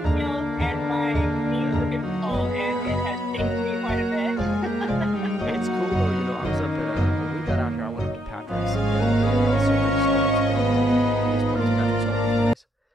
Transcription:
Already playing: timpani D#3
0.02 double bass section D#2, french horn section D3, cello section D3, bassoon G#3, viola section A#3, clarinet D4, violin section D5 A#5, flute A#5
0.06 oboe A#3
0.58 double bass section D#2, bassoon G#3, viola section B3, flute A#5, violin section A#5
1.14 double bass section D#2, bassoon G#3, viola section A#3, violin section A#5, flute A#5
1.72 double bass section D#2, bassoon G#3, violin section A#5, flute A#5
2.03 cello section F#3, french horn section F#3, oboe D#4, clarinet F#4, violin section F#5
2.29 double bass section F#1, bassoon F#3, french horn section B3, cello section B3, oboe G#4, clarinet B4, violin section D#5 B5
2.33 viola section G#3, flute D#5
2.85 double bass section F#1, bassoon F#3, viola section F#3, violin section D#5, flute D#5
3.37 double bass section F#1, bassoon F#3, french horn section A#3, cello section A#3, oboe F#4, clarinet A#4, flute D#5, violin section D#5 A#5
3.88 double bass section F#1, bassoon F#3, violin section D#5, flute D#5
4.37 double bass section F1, bassoon F3, french horn section G#3, cello section G#3, viola section G#3, oboe F4, clarinet G#4, flute D5, violin section D5 G#5
4.63 french horn section A#3, cello section A#3, oboe G4, clarinet A#4, violin section A#5
4.87 double bass section F1, bassoon F3, french horn section G#3, cello section G#3, oboe F4, clarinet G#4, violin section D5 G#5, flute D5
5.14 french horn section G3, cello section G3, oboe D#4, clarinet G4, violin section G5
5.38 double bass section F#1, french horn section F#3, cello section F#3, bassoon F#3, viola section A#3, oboe D#4, clarinet F#4, violin section D#5 F#5, flute D#5
5.93 double bass section F#1, bassoon F#3, viola section B3, violin section D#5, flute D#5
6.44 double bass section F#1, cello section D#3, french horn section D#3, bassoon F#3, oboe A#3, viola section C#4, clarinet D#4, flute D#5, violin section D#5
6.95 double bass section F#1, bassoon F#3, viola section B3, flute D#5, violin section D#5
7.47 double bass section F#1, bassoon F#3, viola section A#3, flute D#5, violin section D#5
7.98 double bass section F#1, bassoon F#3, viola section D#4, flute D#5, violin section D#5
8.49 double bass section G#1, bassoon F3, french horn section F3, cello section F3, oboe B3, viola section C#4, clarinet F4, flute D#5, violin section F5
8.74 cello section G#3, french horn section G#3, oboe F4, clarinet G#4, violin section G#5
8.99 french horn section A#3, cello section A#3, oboe F#4, clarinet A#4, violin section A#5
9.23 oboe G#4, violin section B5
9.27 cello section B3, french horn section B3, clarinet B4
9.47 oboe A#4
9.52 french horn section C#4, cello section C#4, clarinet C#5, violin section D#5 C#6
10.53 viola section B3, oboe G#4
10.57 cello section B3, french horn section B3, clarinet B4, violin section B5
11.07 viola section D#4
11.56 double bass section G#1, bassoon F3, french horn section A#3, oboe F4, violin section D5 A#5, flute D5
11.60 cello section A#3, viola section F4, clarinet A#4
12.11 viola section D4, violin section D5

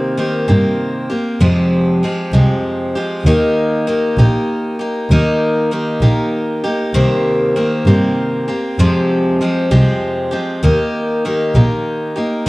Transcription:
Already playing: steel-string acoustic guitar C3 D#3 A#3 C4 G4
0.17 steel-string acoustic guitar D#3 A#3 C4 G4
0.48 double bass G2, steel-string acoustic guitar C3 D#3 A#3 C4 G4
1.10 steel-string acoustic guitar A#3 C4 G4
1.40 double bass F2, steel-string acoustic guitar F2 C3 F3 G#3 C4 G4
2.03 steel-string acoustic guitar F3 G#3 C4 G4
2.32 double bass C2, steel-string acoustic guitar F2 C3 F3 G#3 C4 G4
2.95 steel-string acoustic guitar F3 G#3 C4 G4
3.25 double bass D#2, steel-string acoustic guitar D#3 A#3 D#4 G4
3.87 steel-string acoustic guitar D#3 A#3 D#4 G4
4.18 double bass A#1, steel-string acoustic guitar D#3 A#3 D#4 G4
4.79 steel-string acoustic guitar A#3 D#4 G4
5.10 double bass D#2, steel-string acoustic guitar D#3 A#3 D#4 G4
5.71 steel-string acoustic guitar D#3 A#3 D#4 G4
6.01 double bass A#1, steel-string acoustic guitar D#3 A#3 D#4 G4
6.64 steel-string acoustic guitar A#3 D#4 G4
6.93 double bass C2, steel-string acoustic guitar C3 D#3 A#3 C4 G4
7.56 steel-string acoustic guitar D#3 A#3 C4 G4
7.86 double bass G2, steel-string acoustic guitar C3 D#3 A#3 C4 G4
8.48 steel-string acoustic guitar A#3 C4 G4
8.78 double bass F2, steel-string acoustic guitar F2 C3 F3 G#3 C4 G4
9.41 steel-string acoustic guitar F3 G#3 C4 G4
9.71 double bass C2, steel-string acoustic guitar F2 C3 F3 G#3 C4 G4
10.31 steel-string acoustic guitar F3 G#3 C4 G4
10.63 double bass D#2, steel-string acoustic guitar D#3 A#3 D#4 G4
11.25 steel-string acoustic guitar D#3 A#3 D#4 G4
11.55 double bass A#1, steel-string acoustic guitar D#3 A#3 D#4 G4
12.16 steel-string acoustic guitar A#3 D#4 G4

